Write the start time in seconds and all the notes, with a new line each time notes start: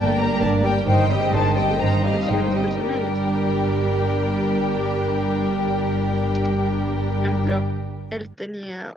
Already playing: G1 G2 A#3 D4 A#4 D5 G5
0.18 G3 A#3 G4 A#4 A#5
0.41 G1 G2 A#3 D4 A#4 D5 A5
0.64 G3 A#3 G4 A#4 G5
0.87 G1 G2 D#3 D#4 C5 G5
1.10 G3 C4 G4 D#5
1.33 G1 G2 D#3 D#4 C5 A5
1.57 G3 C4 G4 D#5 G5
1.80 G1 G2 D#3 D#4 C5 A#5
2.04 G3 C4 G4 D#5 F5
2.29 G1 G2 D#3 D#4 C5 G5
2.54 G3 C4 G4 D#5
2.79 G1 G2 G3 D4 G4 A#4 G5